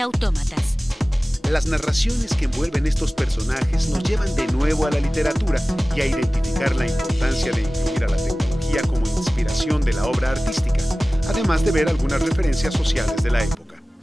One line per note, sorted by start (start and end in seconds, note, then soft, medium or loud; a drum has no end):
0.14 13.55 E4 medium
0.14 kick loud
0.14 closed hi-hat medium
0.25 0.35 E1 medium
0.25 closed hi-hat medium
0.35 0.47 E1 loud
0.35 closed hi-hat medium
0.35 open hi-hat loud
0.47 closed hi-hat medium
0.47 closed hi-hat soft
0.55 13.55 B4 medium
0.55 kick loud
0.55 snare loud
0.55 closed hi-hat medium
0.69 0.78 E1 medium
0.69 closed hi-hat medium
0.79 0.90 E1 loud
0.79 closed hi-hat medium
0.79 open hi-hat medium
0.90 snare soft
0.90 closed hi-hat medium
1.01 kick loud
1.01 closed hi-hat medium
1.07 13.55 E5 medium
1.12 1.22 E1 medium
1.12 snare medium
1.12 closed hi-hat medium
1.22 1.34 E1 loud
1.22 closed hi-hat medium
1.22 open hi-hat loud
1.34 closed hi-hat medium
1.44 kick loud
1.44 snare loud
1.44 closed hi-hat medium
1.56 1.65 E1 medium
1.56 closed hi-hat medium
1.66 1.77 E1 medium
1.66 closed hi-hat medium
1.66 open hi-hat medium
1.77 closed hi-hat soft
1.83 closed hi-hat medium
1.88 kick loud
1.88 closed hi-hat medium
1.99 2.09 E1 medium
1.99 closed hi-hat medium
1.99 closed hi-hat soft
2.09 2.21 E1 loud
2.09 closed hi-hat medium
2.09 open hi-hat loud
2.21 closed hi-hat medium
2.21 closed hi-hat soft
2.31 kick loud
2.31 snare loud
2.31 closed hi-hat medium
2.43 2.52 E1 medium
2.43 closed hi-hat medium
2.43 closed hi-hat soft
2.52 2.64 E1 loud
2.52 snare soft
2.52 closed hi-hat medium
2.52 open hi-hat medium
2.64 closed hi-hat medium
2.74 kick loud
2.74 closed hi-hat medium
2.86 2.96 E1 medium
2.86 closed hi-hat medium
2.96 3.08 E1 loud
2.96 closed hi-hat medium
2.96 open hi-hat loud
3.08 closed hi-hat medium
3.18 kick loud
3.18 snare loud
3.18 closed hi-hat medium
3.30 3.39 E1 medium
3.30 snare soft
3.30 closed hi-hat medium
3.40 3.51 E1 loud
3.40 closed hi-hat medium
3.40 open hi-hat medium
3.51 closed hi-hat soft
3.56 closed hi-hat medium
3.61 kick loud
3.61 closed hi-hat medium
3.73 3.83 E1 medium
3.73 3.79 E3 medium
3.73 closed hi-hat medium
3.83 3.95 E1 loud
3.83 closed hi-hat medium
3.83 open hi-hat loud
3.95 4.00 F#3 medium
3.95 closed hi-hat medium
3.95 closed hi-hat soft
4.05 kick loud
4.05 snare loud
4.05 closed hi-hat medium
4.17 4.26 E1 medium
4.17 4.20 E3 medium
4.17 closed hi-hat soft
4.26 4.38 E1 loud
4.26 closed hi-hat medium
4.26 open hi-hat medium
4.38 4.41 E4 medium
4.38 snare soft
4.38 closed hi-hat medium
4.48 kick loud
4.48 closed hi-hat medium
4.60 4.70 E1 medium
4.60 4.66 E3 medium
4.60 snare medium
4.60 closed hi-hat medium
4.70 4.82 E1 loud
4.70 closed hi-hat medium
4.70 open hi-hat loud
4.82 4.87 F#3 medium
4.82 closed hi-hat medium
4.92 kick loud
4.92 snare loud
4.92 closed hi-hat medium
5.04 5.13 E1 medium
5.04 5.07 E3 medium
5.04 closed hi-hat medium
5.14 5.25 E1 loud
5.14 closed hi-hat medium
5.14 open hi-hat medium
5.25 5.28 E4 medium
5.25 closed hi-hat soft
5.30 closed hi-hat medium
5.36 kick loud
5.36 closed hi-hat medium
5.47 5.57 E1 medium
5.47 5.53 E3 medium
5.47 closed hi-hat medium
5.47 closed hi-hat soft
5.57 5.69 E1 loud
5.57 closed hi-hat medium
5.57 open hi-hat loud
5.69 5.74 F#3 medium
5.69 closed hi-hat soft
5.78 kick loud
5.78 snare loud
5.78 closed hi-hat medium
5.90 6.00 E1 medium
5.90 5.94 E3 medium
5.90 closed hi-hat soft
6.00 6.12 E1 loud
6.00 snare medium
6.00 closed hi-hat medium
6.00 open hi-hat medium
6.12 6.15 E4 medium
6.12 closed hi-hat medium
6.22 kick loud
6.22 closed hi-hat medium
6.22 swell medium
6.34 6.44 E1 medium
6.34 6.40 E3 medium
6.34 closed hi-hat soft
6.44 6.56 E1 medium
6.44 closed hi-hat medium
6.44 open hi-hat loud
6.56 6.61 F#3 medium
6.56 closed hi-hat soft
6.66 kick loud
6.66 snare loud
6.66 closed hi-hat medium
6.78 6.87 E1 medium
6.78 6.81 E3 medium
6.78 snare soft
6.78 closed hi-hat medium
6.88 6.99 E1 loud
6.88 closed hi-hat medium
6.88 open hi-hat medium
6.99 7.01 E4 medium
6.99 closed hi-hat soft
7.04 closed hi-hat medium
7.09 13.55 E3 medium
7.09 13.55 E4 medium
7.09 kick loud
7.09 closed hi-hat medium
7.09 crash medium
7.21 7.31 E1 medium
7.21 7.27 E3 medium
7.21 closed hi-hat medium
7.31 7.43 E1 loud
7.31 closed hi-hat medium
7.31 open hi-hat loud
7.43 7.48 F#3 medium
7.43 closed hi-hat medium
7.43 closed hi-hat soft
7.53 kick loud
7.53 snare loud
7.53 closed hi-hat medium
7.64 7.74 E1 medium
7.64 7.68 E3 medium
7.64 closed hi-hat medium
7.74 7.86 E1 loud
7.74 closed hi-hat medium
7.74 open hi-hat medium
7.86 7.88 E4 medium
7.86 snare medium
7.86 closed hi-hat medium
7.96 kick loud
7.96 closed hi-hat medium
8.08 8.18 E1 medium
8.08 8.14 E3 medium
8.08 snare medium
8.08 closed hi-hat medium
8.18 8.30 E1 loud
8.18 closed hi-hat medium
8.18 open hi-hat loud
8.30 8.35 F#3 medium
8.30 closed hi-hat medium
8.40 kick loud
8.40 snare loud
8.40 closed hi-hat medium
8.51 8.61 E1 medium
8.51 8.55 E3 medium
8.51 closed hi-hat medium
8.62 8.73 E1 medium
8.62 closed hi-hat medium
8.62 open hi-hat medium
8.73 8.75 E4 medium
8.73 closed hi-hat medium
8.78 closed hi-hat medium
8.83 kick loud
8.83 closed hi-hat medium
8.95 9.05 E1 medium
8.95 9.01 E3 medium
8.95 closed hi-hat medium
8.95 closed hi-hat soft
9.05 9.16 E1 loud
9.05 closed hi-hat medium
9.05 open hi-hat loud
9.17 9.22 F#3 medium
9.17 closed hi-hat medium
9.17 closed hi-hat soft
9.27 kick loud
9.27 snare loud
9.27 closed hi-hat medium
9.38 9.48 E1 medium
9.38 9.42 E3 medium
9.38 closed hi-hat medium
9.38 closed hi-hat soft
9.48 9.60 E1 loud
9.48 snare medium
9.48 closed hi-hat medium
9.48 open hi-hat loud
9.60 9.62 E4 medium
9.60 closed hi-hat medium
9.70 kick loud
9.70 closed hi-hat medium
9.82 9.92 E1 medium
9.82 9.87 E3 medium
9.82 closed hi-hat medium
9.91 10.03 E1 loud
9.91 closed hi-hat medium
9.91 open hi-hat loud
10.04 10.09 F#3 medium
10.04 closed hi-hat medium
10.13 kick loud
10.13 snare loud
10.13 closed hi-hat medium
10.25 10.35 E1 medium
10.25 10.29 E3 medium
10.25 snare soft
10.25 closed hi-hat medium
10.35 10.47 E1 loud
10.35 closed hi-hat medium
10.35 open hi-hat medium
10.47 10.49 E4 medium
10.47 closed hi-hat soft
10.52 closed hi-hat medium
10.57 kick loud
10.57 closed hi-hat medium
10.69 10.78 E1 medium
10.69 10.74 E3 medium
10.69 closed hi-hat medium
10.78 10.90 E1 loud
10.78 closed hi-hat medium
10.78 open hi-hat loud
10.90 10.96 F#3 medium
10.90 closed hi-hat soft
10.90 closed hi-hat medium
11.00 kick loud
11.00 snare loud
11.00 closed hi-hat medium
11.12 11.22 E1 medium
11.12 11.16 E3 medium
11.12 closed hi-hat medium
11.22 11.34 E1 loud
11.22 closed hi-hat medium
11.22 open hi-hat medium
11.34 11.36 E4 medium
11.34 snare soft
11.34 closed hi-hat medium
11.44 kick loud
11.44 closed hi-hat medium
11.56 11.65 E1 medium
11.56 11.61 E3 medium
11.56 snare medium
11.56 closed hi-hat medium
11.66 11.77 E1 loud
11.66 closed hi-hat medium
11.66 open hi-hat loud
11.78 11.83 F#3 medium
11.78 closed hi-hat medium
11.87 kick loud
11.87 snare loud
11.87 closed hi-hat medium
11.99 12.09 E1 medium
11.99 12.03 E3 medium
11.99 closed hi-hat medium
12.09 12.21 E1 loud
12.09 closed hi-hat medium
12.09 open hi-hat medium
12.21 12.23 E4 medium
12.21 closed hi-hat medium
12.26 closed hi-hat medium
12.31 kick loud
12.31 closed hi-hat medium
12.43 12.52 E1 medium
12.43 12.48 E3 medium
12.43 closed hi-hat medium
12.43 closed hi-hat soft
12.52 12.64 E1 loud
12.52 closed hi-hat medium
12.52 open hi-hat loud
12.64 12.70 F#3 medium
12.64 closed hi-hat soft
12.64 closed hi-hat medium
12.74 kick loud
12.74 snare loud
12.74 closed hi-hat medium
12.86 12.96 E1 medium
12.86 12.90 E3 medium
12.86 closed hi-hat soft
12.86 closed hi-hat medium
12.96 13.08 E1 loud
12.96 snare medium
12.96 closed hi-hat medium
12.96 open hi-hat medium
13.08 13.10 E4 medium
13.08 closed hi-hat medium
13.18 kick loud
13.18 closed hi-hat medium
13.30 13.39 E1 medium
13.30 13.35 E3 medium
13.30 closed hi-hat soft
13.40 13.51 E1 loud
13.40 13.44 E3 medium
13.40 closed hi-hat medium
13.40 open hi-hat loud
13.51 13.55 E3 medium
13.51 closed hi-hat soft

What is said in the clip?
autómatas. Las narraciones que envuelven estos personajes nos llevan de nuevo a la literatura y a identificar la importancia de incluir a la tecnología como inspiración de la obra artística, además de ver algunas referencias sociales de la época.